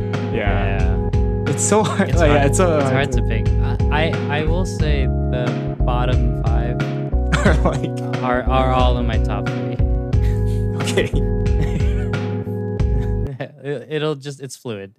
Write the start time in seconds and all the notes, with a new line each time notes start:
Already playing: G#2 F#3 B3 G#4
0.13 cross-stick, snare, closed hi-hat
0.33 muted fingered electric bass stroke
0.46 F#1 G#2 F#3 B3 G#4
0.79 kick, closed hi-hat
1.13 G#2 F#3 B3 G#4, kick, closed hi-hat
1.46 cross-stick, snare, closed hi-hat
1.79 G#2 F#3 B3 G#4
2.13 G#1 G#2 F#3 B3 G#4, kick, closed hi-hat
2.80 cross-stick, snare, closed hi-hat
3.00 muted fingered electric bass stroke
3.12 G#1 G#2 F#3 B3 G#4
3.46 G#1, kick, closed hi-hat
3.79 G#2 F#3 B3 G#4, kick, closed hi-hat
4.13 cross-stick, snare, closed hi-hat
4.46 F#1 G#2 F#3 B3 G#4
4.80 C#2 C#3 G#3 D#4 F4, kick, closed hi-hat
5.47 cross-stick, snare, closed hi-hat
5.67 muted fingered electric bass stroke
5.80 G#1 C#3 G#3 D#4 F4
6.12 kick, closed hi-hat
6.46 C#3 G#3 D#4 F4, kick, closed hi-hat
6.80 cross-stick, snare, closed hi-hat
7.12 B1 B2 B3 C#4 F#4
7.46 B2 B3 C#4 F#4, kick, closed hi-hat
8.13 cross-stick, snare, closed hi-hat
8.33 muted fingered electric bass stroke
8.46 B1 B2 B3 C#4 F#4
8.79 B1, kick, closed hi-hat
9.13 B2 B3 C#4 F#4, kick, closed hi-hat
9.46 cross-stick, snare, closed hi-hat
9.79 G#1 B2 B3 C#4 F#4, kick
10.12 G#1 G#2 F#3 B3 G#4, kick, closed hi-hat
10.80 cross-stick, snare, closed hi-hat
11.00 muted fingered electric bass stroke
11.12 F#1 G#2 F#3 B3 G#4
11.46 kick, closed hi-hat
11.79 G#2 F#3 B3 G#4, kick, closed hi-hat
12.13 cross-stick, snare, closed hi-hat
12.46 G#2 F#3 B3 G#4
12.80 G#1 G#2 F#3 B3 G#4, kick, closed hi-hat